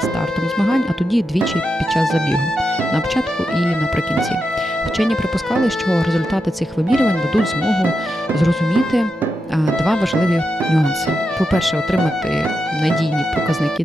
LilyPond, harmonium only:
\new Staff \with { instrumentName = "Harmonium" } { \clef bass \time 3/4 \key a \dorian \tempo 4 = 130 <a, e>2. | <a, e>2.~ | <a, e>2.~ | <a, e>2.~ |
<a, e>2. | <a, e>2.~ | <a, e>2.~ | <a, e>2.~ |
<a, e>2. | <a, e>2. | }